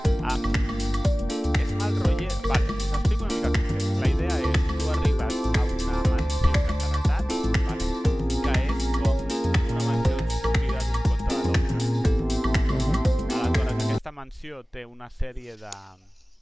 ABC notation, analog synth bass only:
X:1
M:4/4
L:1/16
Q:"Swing 16ths" 1/4=120
K:Gdor
V:1 name="Analog synth bass" clef=bass
G,,, G,,, z G,,,4- G,,, z F,,, z D,, z G,,3 | G,,, G,,, z G,,,4- G,,, z F,,, z D,, z G,,3 | D,, D,, z D,,4- D,, z C,, z A,,, z D,,,3 | D,, D,, z D,,4- D,, z C,, z A,,, z2 D,,, z |
B,,, B,,, z B,,,4- B,,, z _A,,, z F,, z B,,3 | B,,, B,,, z B,,,4- B,,, z _A,,, z F,, z B,,3 | A,,, A,,, z A,,,4- A,,, z G,,, z E,, z A,,3 |]